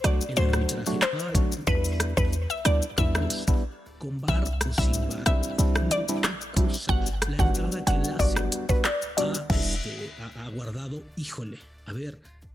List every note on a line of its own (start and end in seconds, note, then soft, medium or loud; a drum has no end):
0.04 0.20 C2 loud
0.04 0.24 F#3 medium
0.04 0.24 A3 medium
0.04 0.24 D4 medium
0.04 0.24 F#4 medium
0.04 0.15 D5 medium
0.04 cross-stick medium
0.04 closed hi-hat medium
0.04 shaker medium
0.21 shaker medium
0.37 0.66 D2 loud
0.37 0.83 F#3 loud
0.37 0.83 A3 medium
0.37 0.83 D4 medium
0.37 0.83 F#4 loud
0.37 0.84 C5 loud
0.37 shaker medium
0.53 cross-stick loud
0.53 shaker medium
0.69 closed hi-hat medium
0.69 shaker medium
0.86 1.04 F#3 medium
0.86 1.04 A3 medium
0.86 1.04 D4 medium
0.86 1.04 F#4 medium
0.86 shaker medium
1.02 1.49 C5 medium
1.02 cross-stick medium
1.02 clap medium
1.02 shaker medium
1.19 shaker medium
1.34 1.54 F#3 medium
1.34 1.54 A3 medium
1.34 1.54 D4 medium
1.34 1.54 F#4 medium
1.34 kick medium
1.34 closed hi-hat medium
1.34 shaker medium
1.52 shaker medium
1.67 2.13 E2 loud
1.67 2.13 G3 medium
1.67 2.13 B3 medium
1.67 2.13 D4 medium
1.67 2.13 E4 loud
1.67 1.78 B4 loud
1.67 kick loud
1.67 shaker medium
1.84 shaker medium
2.00 cross-stick loud
2.00 closed hi-hat medium
2.00 shaker medium
2.17 2.47 E2 loud
2.17 2.35 G3 medium
2.17 2.35 B3 medium
2.17 2.35 D4 medium
2.17 2.35 E4 medium
2.17 2.27 B4 medium
2.17 kick loud
2.17 shaker medium
2.33 shaker medium
2.50 2.60 E5 medium
2.50 shaker medium
2.65 2.81 D2 loud
2.65 2.84 G3 medium
2.65 2.84 B3 medium
2.65 2.84 D4 medium
2.65 2.85 E4 medium
2.65 2.76 D5 medium
2.65 cross-stick medium
2.65 closed hi-hat medium
2.65 shaker medium
2.82 shaker medium
2.98 3.27 E2 loud
2.98 3.44 G3 loud
2.98 3.44 B3 medium
2.98 3.44 D4 medium
2.98 3.44 E4 loud
2.98 3.45 E5 loud
2.98 kick medium
2.98 shaker medium
3.15 cross-stick loud
3.15 shaker medium
3.30 closed hi-hat medium
3.30 shaker medium
3.48 3.63 G3 medium
3.48 3.63 B3 medium
3.48 3.63 D4 medium
3.48 3.63 E4 medium
3.48 kick loud
3.48 shaker medium
4.28 4.74 C2 loud
4.28 4.48 G3 medium
4.28 4.48 C4 medium
4.28 4.48 D4 medium
4.28 4.48 E4 loud
4.28 4.39 E5 loud
4.28 kick loud
4.28 shaker medium
4.46 shaker medium
4.61 cross-stick medium
4.61 closed hi-hat medium
4.61 shaker medium
4.78 5.08 C2 medium
4.78 5.22 G3 medium
4.78 5.23 C4 medium
4.78 5.23 D4 medium
4.78 5.23 E4 medium
4.78 4.99 E5 medium
4.78 kick medium
4.78 shaker medium
4.94 shaker medium
5.11 shaker medium
5.26 5.42 B1 medium
5.26 5.56 G3 medium
5.26 5.56 C4 medium
5.26 5.57 D4 medium
5.26 5.57 E4 medium
5.26 5.47 E5 medium
5.26 cross-stick medium
5.26 closed hi-hat medium
5.26 shaker medium
5.43 shaker medium
5.58 5.88 C2 loud
5.58 6.05 G3 loud
5.58 6.05 C4 medium
5.58 6.05 D4 medium
5.58 6.05 E4 loud
5.58 shaker medium
5.76 cross-stick loud
5.76 shaker medium
5.91 6.02 D5 medium
5.91 closed hi-hat medium
5.91 shaker medium
6.08 6.26 G3 medium
6.08 6.26 C4 medium
6.08 6.26 D4 medium
6.08 6.26 E4 medium
6.08 shaker medium
6.24 cross-stick loud
6.24 clap medium
6.24 shaker medium
6.41 shaker medium
6.56 6.76 G3 medium
6.56 6.76 C4 medium
6.56 6.76 D4 medium
6.56 6.76 E4 medium
6.56 kick medium
6.56 closed hi-hat medium
6.56 shaker medium
6.74 shaker medium
6.89 7.35 G1 loud
6.89 7.08 G3 medium
6.89 7.09 B3 medium
6.89 7.09 D4 medium
6.89 7.09 F#4 loud
6.89 7.00 F#5 loud
6.89 kick loud
6.89 shaker medium
7.06 shaker medium
7.22 cross-stick loud
7.22 closed hi-hat medium
7.22 shaker medium
7.39 7.68 G1 medium
7.39 7.83 G3 medium
7.39 7.83 B3 medium
7.39 7.84 D4 medium
7.39 7.84 F#4 medium
7.39 7.60 F#5 medium
7.39 kick medium
7.39 shaker medium
7.55 shaker medium
7.72 shaker medium
7.87 8.03 F#1 medium
7.87 8.17 G3 medium
7.87 8.17 B3 medium
7.87 8.17 D4 medium
7.87 8.17 F#4 medium
7.87 8.07 F#5 medium
7.87 closed hi-hat medium
7.87 shaker medium
8.04 shaker medium
8.19 8.49 G1 loud
8.19 8.65 G3 loud
8.19 8.66 B3 medium
8.19 8.66 D4 medium
8.19 8.66 F#4 loud
8.19 8.30 D5 medium
8.19 kick loud
8.19 shaker medium
8.36 cross-stick loud
8.36 shaker medium
8.52 closed hi-hat medium
8.52 shaker medium
8.69 8.87 G3 medium
8.69 8.87 B3 medium
8.69 8.87 D4 medium
8.69 8.87 F#4 medium
8.69 8.79 B4 medium
8.69 kick loud
8.69 shaker medium
8.85 8.96 D5 medium
8.85 cross-stick medium
8.85 clap medium
8.85 shaker medium
9.02 shaker medium
9.17 9.37 G3 medium
9.17 9.37 B3 medium
9.17 9.37 D4 medium
9.17 9.37 F#4 medium
9.17 9.28 D5 medium
9.17 closed hi-hat medium
9.17 shaker medium
9.34 shaker medium
9.49 9.80 E1 loud
9.49 9.74 G3 medium
9.49 9.75 B3 medium
9.49 9.75 D4 medium
9.49 9.75 E4 medium
9.49 9.80 E5 medium
9.49 kick loud
9.49 crash medium